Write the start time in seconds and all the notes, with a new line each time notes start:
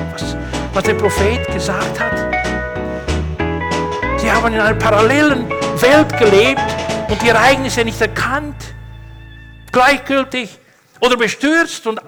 Already playing: B4 E5
0.21 B1 E3 B3 D4 G#4, brush sweep, kick
0.52 E3 B3 D4 G#4, snare, hi-hat pedal
0.73 snare
0.85 F#2 C#3 E3 A3 C#4 F#4 A4, brush sweep, kick
1.04 G#4 B4
1.16 E2 C#3 E3 A3 C#4 F#4, snare, hi-hat pedal
1.36 A4 C#5
1.48 D2 C#3 E3 A3 C#4 F#4, brush sweep, kick
1.80 C#2 C#3 E3 A3 C#4 F#4, snare, hi-hat pedal
2.01 B4 D#5
2.12 B1 B2 F#3 A3 D#4 F#4, brush sweep, kick
2.33 D#5 F#5
2.44 B2 F#3 A3 D#4 F#4 B4 D#5, snare, hi-hat pedal
2.75 C#2 B2 F#3 A3 D#4 F#4, brush sweep, kick
3.07 D#2 B2 F#3 A3 D#4 F#4, snare, hi-hat pedal
3.39 E2 E3 B3 D4 E4 G#4, brush sweep, kick
3.60 G#4 B4
3.71 E3 B3 D4 G#4, snare, hi-hat pedal
3.91 snare
4.02 B1 E3 B3 D4 G#4 C#5, brush sweep, kick
4.34 E3 B3 D4 G#4 B4, snare, hi-hat pedal
4.55 E4 A4
4.66 A1 C#3 E3 A3 C#4 G#4, brush sweep, kick
4.98 C#3 E3 A3 C#4 G#4, snare, hi-hat pedal
5.29 E1 C#3 E3 A3 C#4 G#4, brush sweep, kick
5.50 A4 C#5
5.61 C#3 E3 A3 C#4 G#4, snare, hi-hat pedal
5.82 C#5 E5, snare
5.93 A1 C#3 E3 A3 C#4 G#4 E5 G#5, brush sweep, kick, snare
6.13 D5 F#5
6.25 C#3 E3 A3 C#4 G#4, kick, snare, hi-hat pedal
6.45 C#5 E5
6.56 E1 C#3 E3 A3 C#4 G#4 E5 A5, snare
6.67 snare
6.78 snare
6.88 C#3 E3 A3 C#4 G#4, snare, hi-hat pedal
7.09 kick, crash
7.19 A1 A2 C#3 E3 A3 C#4 A5